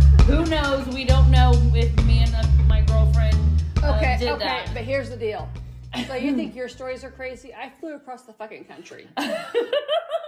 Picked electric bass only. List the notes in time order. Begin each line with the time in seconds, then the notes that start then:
Already playing: C#2
1.09 C#2
1.99 B1
2.43 C#2
2.88 C#2
3.32 D#2
3.77 C#2
4.67 G#1
5.39 B1
5.56 B1
6.74 G#1
6.91 C#2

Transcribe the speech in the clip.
who knows we don't know if me and uh, my girlfriend uh, Okay, did okay, that but here's the deal. So you think your stories are crazy? I flew across the fucking country.